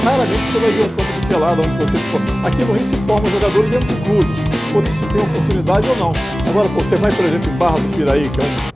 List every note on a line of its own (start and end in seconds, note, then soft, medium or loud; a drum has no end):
0.00 0.17 A1 loud
0.00 0.32 A2 loud
0.00 0.34 E3 loud
0.00 0.35 A3 loud
0.00 0.69 C4 medium
0.00 0.63 C5 medium
0.00 snare loud
0.00 crash medium
0.18 0.32 A2 loud
0.33 0.48 G1 medium
0.33 0.49 A2 medium
0.33 0.50 E3 medium
0.33 0.49 A3 medium
0.33 kick loud
0.33 crash medium
0.50 0.64 E2 medium
0.50 0.83 A2 medium
0.50 0.83 E3 medium
0.50 0.82 A3 medium
0.67 0.81 G2 medium
0.67 snare medium
0.82 0.96 E2 medium
0.82 snare loud
0.98 1.14 C2 medium
0.98 1.14 C3 medium
0.98 1.14 G3 medium
0.98 1.07 A3 medium
0.98 1.15 C4 medium
0.98 kick loud
0.98 open hi-hat medium
1.03 1.09 A4 medium
1.07 1.30 G3 medium
1.07 1.31 G4 medium
1.15 1.30 C2 medium
1.15 1.30 C3 medium
1.15 1.30 G3 medium
1.19 1.32 G3 medium
1.19 kick medium
1.30 1.47 C2 medium
1.30 1.46 C3 medium
1.30 1.46 G3 medium
1.30 1.47 E4 medium
1.30 snare loud
1.30 open hi-hat soft
1.35 1.50 E5 medium
1.48 1.63 C2 medium
1.48 1.61 C3 medium
1.48 1.61 G3 medium
1.48 1.94 E4 medium
1.52 2.00 E5 medium
1.62 1.79 C2 medium
1.62 1.77 C3 medium
1.62 1.78 G3 medium
1.62 kick loud
1.62 open hi-hat soft
1.79 1.95 A1 medium
1.79 1.94 C3 medium
1.79 1.95 G3 medium
1.88 kick medium
1.95 2.27 A2 medium
1.95 2.11 C3 medium
1.95 2.11 G3 medium
1.95 2.11 C4 medium
1.95 2.12 C4 medium
1.95 2.12 C5 medium
1.95 snare medium
1.95 open hi-hat soft
2.12 2.26 C3 medium
2.12 2.27 G3 medium
2.12 2.90 C4 medium
2.12 2.90 C5 medium
2.27 2.44 C2 medium
2.27 2.42 C3 medium
2.27 2.43 G3 medium
2.27 kick loud
2.27 open hi-hat medium
2.44 2.60 C2 medium
2.44 2.58 C3 medium
2.44 2.59 G3 medium
2.53 kick medium
2.60 2.92 C2 medium
2.60 2.75 C3 medium
2.60 2.75 G3 medium
2.60 snare loud
2.60 open hi-hat medium
2.77 2.91 C3 medium
2.77 2.92 G3 medium
2.93 3.08 C2 medium
2.93 3.08 C3 medium
2.93 3.08 G3 medium
2.93 kick medium
2.93 open hi-hat medium
3.08 3.24 C2 medium
3.08 3.23 C3 medium
3.08 3.24 G3 medium
3.17 kick medium
3.25 3.41 C2 medium
3.25 3.40 C3 medium
3.25 3.41 G3 medium
3.25 3.41 C4 medium
3.25 snare medium
3.25 open hi-hat soft
3.40 3.57 C2 medium
3.40 3.54 G#2 medium
3.40 3.55 D#3 medium
3.40 3.56 G#3 medium
3.40 kick medium
3.55 3.73 C2 medium
3.55 3.71 G#2 medium
3.55 3.71 D#3 medium
3.55 3.63 A#3 medium
3.55 3.57 G#4 medium
3.55 3.65 A#4 medium
3.55 open hi-hat medium
3.63 3.87 G#3 medium
3.63 3.89 G#4 medium
3.72 3.89 C2 medium
3.72 3.87 G#2 medium
3.72 3.87 D#3 medium
3.82 kick medium
3.88 4.05 C2 medium
3.88 4.03 G#2 medium
3.88 4.04 D#3 medium
3.88 4.20 D#4 medium
3.88 4.19 D#5 medium
3.88 snare loud
3.88 open hi-hat medium
4.04 4.21 C2 medium
4.04 4.20 G#2 medium
4.04 4.20 D#3 medium
4.20 4.37 C2 medium
4.20 4.36 G#2 medium
4.20 4.36 D#3 medium
4.20 4.52 D#4 medium
4.20 4.54 D#5 medium
4.20 kick medium
4.20 open hi-hat soft
4.37 4.54 A#1 medium
4.37 4.51 G#2 medium
4.37 4.51 D#3 medium
4.46 kick medium
4.51 4.68 G#2 medium
4.51 4.68 D#3 medium
4.51 4.69 G#3 medium
4.51 4.84 C4 medium
4.51 4.83 C5 medium
4.51 snare loud
4.51 open hi-hat soft
4.55 4.85 A#2 medium
4.69 4.84 G#2 medium
4.69 4.84 D#3 medium
4.85 5.02 C2 medium
4.85 5.00 G#2 medium
4.85 5.01 D#3 medium
4.85 5.48 C4 medium
4.85 5.32 C5 medium
4.85 kick loud
4.85 open hi-hat medium
5.02 5.18 C2 medium
5.02 5.17 G#2 medium
5.02 5.17 D#3 medium
5.10 kick medium
5.18 5.50 C2 medium
5.18 5.33 G#2 medium
5.18 5.33 D#3 medium
5.18 snare loud
5.18 open hi-hat medium
5.32 5.49 G#2 medium
5.32 5.50 D#3 medium
5.32 5.46 A#4 medium
5.50 5.66 C2 medium
5.50 5.66 G#2 medium
5.50 5.66 D#3 medium
5.50 kick loud
5.50 open hi-hat medium
5.67 5.83 C2 medium
5.67 5.81 G#2 medium
5.67 5.82 D#3 medium
5.75 kick medium
5.82 5.98 C2 medium
5.82 5.97 G#2 medium
5.82 5.98 D#3 medium
5.82 5.99 G#3 loud
5.82 snare medium
5.82 open hi-hat medium
5.99 6.15 C2 medium
5.99 6.14 G#2 medium
5.99 6.13 D#3 medium
6.14 6.31 C2 medium
6.14 6.29 C3 medium
6.14 6.30 G3 medium
6.14 6.31 C4 medium
6.14 6.46 E4 medium
6.14 kick loud
6.14 open hi-hat medium
6.19 6.49 E5 medium
6.30 6.46 C2 medium
6.30 6.44 C3 medium
6.30 6.45 G3 medium
6.39 kick medium
6.45 6.63 C2 medium
6.45 6.61 C3 medium
6.45 6.62 G3 medium
6.45 6.78 D4 medium
6.45 snare loud
6.45 open hi-hat medium
6.49 6.63 C3 medium
6.49 6.79 D5 medium
6.63 6.79 C2 medium
6.63 6.78 C3 medium
6.63 6.78 G3 medium
6.79 6.95 C2 medium
6.79 6.94 C3 medium
6.79 6.94 G3 medium
6.79 6.95 C4 medium
6.79 6.94 C5 medium
6.79 kick medium
6.79 open hi-hat soft
6.94 7.11 A1 medium
6.94 7.08 C3 medium
6.94 7.09 G3 medium
6.94 7.11 A3 medium
6.94 7.10 A4 medium
7.04 kick medium
7.10 7.43 A2 medium
7.10 7.26 C3 medium
7.10 7.26 G3 medium
7.10 7.27 A3 medium
7.10 7.27 C4 medium
7.10 7.29 A4 medium
7.10 snare medium
7.10 open hi-hat soft
7.27 7.41 C3 medium
7.27 7.41 G3 medium
7.27 7.89 G3 medium
7.27 7.89 G4 medium
7.42 7.60 C2 medium
7.42 7.58 C3 medium
7.42 7.58 G3 medium
7.42 kick loud
7.42 open hi-hat medium
7.61 7.76 C2 medium
7.61 7.75 C3 medium
7.61 7.75 G3 medium
7.69 kick medium
7.76 8.08 C2 medium
7.76 7.91 C3 medium
7.76 7.91 G3 medium
7.76 snare loud
7.76 open hi-hat medium
7.93 8.06 C3 medium
7.93 8.07 G3 medium
8.07 8.25 C2 medium
8.07 8.23 C3 medium
8.07 8.23 G3 medium
8.07 kick loud
8.07 open hi-hat soft
8.24 8.42 C2 medium
8.24 8.39 C3 medium
8.24 8.39 G3 medium
8.34 kick medium
8.40 8.58 C2 medium
8.40 8.56 C3 medium
8.40 8.57 G3 medium
8.40 8.57 C4 medium
8.40 snare loud
8.40 open hi-hat medium
8.57 8.71 C2 medium
8.57 8.71 G#2 medium
8.57 8.71 D#3 medium
8.57 8.71 G#3 medium
8.57 kick medium